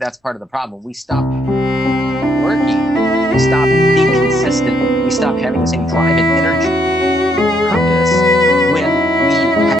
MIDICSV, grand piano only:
0, 0, Header, 1, 2, 480
1, 0, Start_track
1, 0, Tempo, 744417
1, 717, Time_signature, 6, 3, 24, 8
1, 3110, Tempo, 726392
1, 6391, End_track
2, 0, Start_track
2, 0, Title_t, "Grand piano"
2, 0, Program_c, 0, 0
2, 713, Note_on_c, 0, 36, 36
2, 831, Control_c, 0, 64, 127
2, 953, Note_on_c, 0, 55, 28
2, 1196, Note_on_c, 0, 60, 29
2, 1339, Note_off_c, 0, 55, 0
2, 1431, Note_on_c, 0, 64, 29
2, 1581, Note_off_c, 0, 60, 0
2, 1676, Note_on_c, 0, 60, 27
2, 1817, Note_off_c, 0, 64, 0
2, 1915, Note_on_c, 0, 57, 28
2, 2058, Note_off_c, 0, 60, 0
2, 2125, Note_off_c, 0, 36, 0
2, 2152, Note_on_c, 0, 36, 33
2, 2153, Note_off_c, 0, 57, 0
2, 2163, Control_c, 0, 64, 0
2, 2269, Control_c, 0, 64, 127
2, 2391, Note_on_c, 0, 52, 27
2, 2634, Note_on_c, 0, 59, 29
2, 2777, Note_off_c, 0, 52, 0
2, 2864, Note_on_c, 0, 62, 31
2, 3017, Note_off_c, 0, 59, 0
2, 3102, Note_on_c, 0, 59, 27
2, 3250, Note_off_c, 0, 62, 0
2, 3345, Note_on_c, 0, 57, 28
2, 3492, Note_off_c, 0, 59, 0
2, 3566, Note_off_c, 0, 36, 0
2, 3590, Note_off_c, 0, 57, 0
2, 3590, Note_on_c, 0, 40, 36
2, 3606, Control_c, 0, 64, 0
2, 3722, Control_c, 0, 64, 127
2, 3836, Note_on_c, 0, 52, 29
2, 4080, Note_on_c, 0, 61, 31
2, 4220, Note_off_c, 0, 52, 0
2, 4312, Note_on_c, 0, 64, 31
2, 4462, Note_off_c, 0, 61, 0
2, 4552, Note_on_c, 0, 61, 30
2, 4698, Note_off_c, 0, 64, 0
2, 4799, Note_on_c, 0, 56, 31
2, 4939, Note_off_c, 0, 61, 0
2, 5008, Note_off_c, 0, 40, 0
2, 5037, Note_on_c, 0, 40, 38
2, 5038, Note_off_c, 0, 56, 0
2, 5049, Control_c, 0, 64, 0
2, 5175, Control_c, 0, 64, 127
2, 5283, Note_on_c, 0, 54, 32
2, 5522, Note_on_c, 0, 61, 32
2, 5667, Note_off_c, 0, 54, 0
2, 5764, Note_on_c, 0, 63, 35
2, 5904, Note_off_c, 0, 61, 0
2, 5999, Note_on_c, 0, 61, 34
2, 6142, Note_off_c, 0, 63, 0
2, 6242, Note_on_c, 0, 56, 34
2, 6376, Note_off_c, 0, 61, 0
2, 6391, Note_off_c, 0, 40, 0
2, 6391, Note_off_c, 0, 56, 0
2, 6391, End_track
0, 0, End_of_file